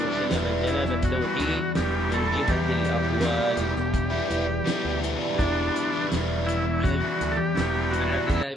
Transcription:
0.00 0.30 E2 medium
0.00 0.30 B2 medium
0.00 0.14 E3 medium
0.00 0.14 G3 medium
0.00 8.43 G3 medium
0.00 0.13 B3 medium
0.00 0.27 D4 medium
0.00 0.12 E4 medium
0.00 8.43 E4 medium
0.00 8.43 D5 medium
0.12 0.31 E3 medium
0.12 0.32 G3 medium
0.12 0.32 B3 medium
0.12 0.33 E4 medium
0.30 1.19 E1 medium
0.30 1.75 E2 medium
0.30 1.22 B2 medium
0.30 0.85 E3 medium
0.30 0.85 G3 medium
0.30 0.85 B3 loud
0.30 0.84 E4 medium
0.30 snare loud
0.30 closed hi-hat medium
0.67 1.05 E4 medium
0.67 closed hi-hat medium
0.85 muted overdriven electric guitar stroke soft
0.85 snare soft
1.03 1.72 F#4 medium
1.03 kick medium
1.03 closed hi-hat medium
1.21 1.38 E3 soft
1.21 1.39 G3 medium
1.21 1.40 B3 medium
1.21 1.41 E4 medium
1.39 1.54 D2 medium
1.39 1.58 E3 medium
1.39 1.58 G3 medium
1.39 1.58 B3 medium
1.39 1.57 E4 medium
1.39 closed hi-hat soft
1.58 muted overdriven electric guitar stroke soft
1.75 2.35 E1 medium
1.75 2.47 E2 medium
1.75 2.47 B2 medium
1.75 2.12 E3 medium
1.75 2.13 G3 medium
1.75 2.14 B3 medium
1.75 2.14 E4 medium
1.75 2.13 G4 medium
1.75 snare medium
1.75 closed hi-hat medium
2.12 2.32 E3 medium
2.12 2.32 G3 medium
2.12 2.31 B3 medium
2.12 2.30 E4 medium
2.12 2.50 A4 medium
2.12 closed hi-hat medium
2.30 2.48 E3 medium
2.30 2.49 G3 medium
2.30 2.50 B3 medium
2.30 2.49 E4 medium
2.47 3.20 E2 medium
2.47 3.37 E2 medium
2.47 3.20 B2 medium
2.47 3.04 E3 medium
2.47 3.03 G3 medium
2.47 3.03 B3 medium
2.47 3.01 E4 medium
2.47 3.22 G4 loud
2.47 kick medium
2.47 closed hi-hat medium
2.85 closed hi-hat medium
3.02 3.21 E3 medium
3.02 3.22 G3 medium
3.02 3.22 B3 medium
3.02 3.22 E4 medium
3.20 4.64 E2 medium
3.20 4.11 B2 medium
3.20 3.75 E3 medium
3.20 3.75 G3 medium
3.20 3.75 B3 loud
3.20 3.74 E4 medium
3.20 4.99 G4 medium
3.20 snare loud
3.20 closed hi-hat medium
3.57 3.72 E1 medium
3.57 closed hi-hat medium
3.75 4.20 E1 medium
3.75 muted overdriven electric guitar stroke soft
3.75 snare soft
3.94 kick medium
3.94 closed hi-hat medium
4.10 4.28 E3 medium
4.10 4.28 G3 medium
4.10 4.29 B3 medium
4.10 4.30 E4 medium
4.28 4.59 E1 medium
4.28 4.47 E3 medium
4.28 4.47 G3 medium
4.28 4.47 B3 medium
4.28 4.46 E4 medium
4.28 closed hi-hat medium
4.46 muted overdriven electric guitar stroke soft
4.64 5.37 E2 medium
4.64 5.38 B2 medium
4.64 5.00 E3 medium
4.64 5.01 G3 medium
4.64 5.03 B3 medium
4.64 5.03 E4 medium
4.64 snare medium
4.64 closed hi-hat medium
4.85 5.14 D2 medium
5.01 5.21 E3 medium
5.01 5.20 G3 medium
5.01 5.20 B3 medium
5.01 5.19 E4 medium
5.01 closed hi-hat medium
5.19 5.39 E3 medium
5.19 5.40 G3 medium
5.19 5.40 B3 medium
5.19 5.40 E4 medium
5.38 5.68 E1 medium
5.38 6.10 E2 medium
5.38 6.10 B2 medium
5.38 5.94 E3 medium
5.38 5.94 G3 medium
5.38 5.93 B3 medium
5.38 6.07 D4 loud
5.38 5.92 E4 medium
5.38 kick medium
5.38 closed hi-hat medium
5.76 closed hi-hat medium
5.92 6.11 E3 medium
5.92 6.12 G3 medium
5.92 6.12 B3 medium
5.92 6.12 E4 medium
6.10 7.00 E1 medium
6.10 7.55 E2 medium
6.10 7.02 B2 medium
6.10 6.66 E3 medium
6.10 6.66 G3 medium
6.10 6.66 B3 medium
6.10 6.66 E4 medium
6.10 snare loud
6.10 closed hi-hat medium
6.46 6.84 E4 medium
6.46 closed hi-hat medium
6.66 muted overdriven electric guitar stroke soft
6.83 7.32 F#4 medium
6.83 kick loud
6.83 closed hi-hat medium
7.01 7.18 E3 medium
7.01 7.20 G3 medium
7.01 7.21 B3 medium
7.01 7.21 E4 medium
7.19 7.35 D2 medium
7.19 7.38 E3 medium
7.19 7.38 G3 medium
7.19 7.38 B3 medium
7.19 7.38 E4 medium
7.19 closed hi-hat medium
7.32 7.38 A4 medium
7.37 7.94 G4 loud
7.37 muted overdriven electric guitar stroke soft
7.55 8.16 E1 medium
7.55 8.27 E2 medium
7.55 8.28 B2 medium
7.55 7.90 E3 medium
7.55 7.91 G3 medium
7.55 7.93 B3 medium
7.55 7.94 E4 loud
7.55 snare medium
7.55 closed hi-hat medium
7.91 8.12 E3 medium
7.91 8.11 G3 medium
7.91 8.10 B3 medium
7.91 8.09 E4 medium
7.91 8.29 F#4 medium
7.91 closed hi-hat medium
8.10 8.28 E3 medium
8.10 8.28 G3 medium
8.10 8.29 B3 medium
8.10 8.30 E4 medium
8.27 8.43 E2 medium
8.27 8.43 B2 medium
8.27 8.43 E3 medium
8.27 8.43 G3 medium
8.27 8.43 B3 medium
8.27 8.43 E4 medium
8.27 kick medium
8.27 closed hi-hat medium
8.31 8.43 E4 medium

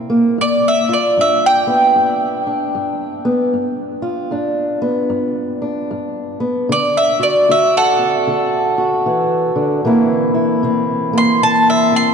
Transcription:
0.00 0.33 C3 medium
0.00 0.37 C4 medium
0.00 0.39 E4 medium
0.10 0.36 A#3 medium
0.38 1.12 G2 medium
0.38 0.66 D5 loud
0.68 0.92 E5 medium
0.89 3.51 F4 medium
0.93 1.18 D5 medium
1.17 1.91 G2 medium
1.17 2.46 D4 medium
1.17 1.45 E5 loud
1.46 3.78 G5 loud
1.67 3.24 B3 medium
1.96 2.70 G2 medium
2.47 4.31 D4 medium
2.75 3.49 G2 medium
3.25 3.51 B3 medium
3.54 4.27 G2 medium
4.02 6.66 F4 medium
4.31 5.05 G2 medium
4.31 5.60 D4 medium
4.82 6.39 B3 medium
5.10 5.84 G2 medium
5.62 6.67 D4 medium
5.91 6.64 G2 medium
6.40 6.66 B3 medium
6.69 7.43 D3 medium
6.69 6.97 D5 medium
6.97 7.22 E5 medium
7.20 7.48 F#4 medium
7.20 7.48 D5 medium
7.49 8.22 D3 medium
7.49 8.77 F#4 medium
7.49 7.76 E5 medium
7.77 10.08 A4 loud
7.77 10.08 F#5 loud
7.99 9.82 C4 medium
8.27 9.00 D3 medium
8.78 9.82 F#4 medium
9.06 9.55 E3 medium
9.56 9.84 D3 medium
9.85 10.58 C3 medium
9.85 12.14 E3 medium
9.85 11.12 A#3 medium
9.85 10.63 C4 medium
9.85 10.33 E4 medium
10.34 12.14 E4 medium
10.63 11.36 C3 medium
10.63 11.91 C4 medium
11.13 12.14 A#3 medium
11.18 11.42 C6 loud
11.42 12.14 C3 medium
11.42 11.68 A5 loud
11.70 11.94 E5 medium
11.92 12.14 C4 medium
11.96 12.14 C6 loud

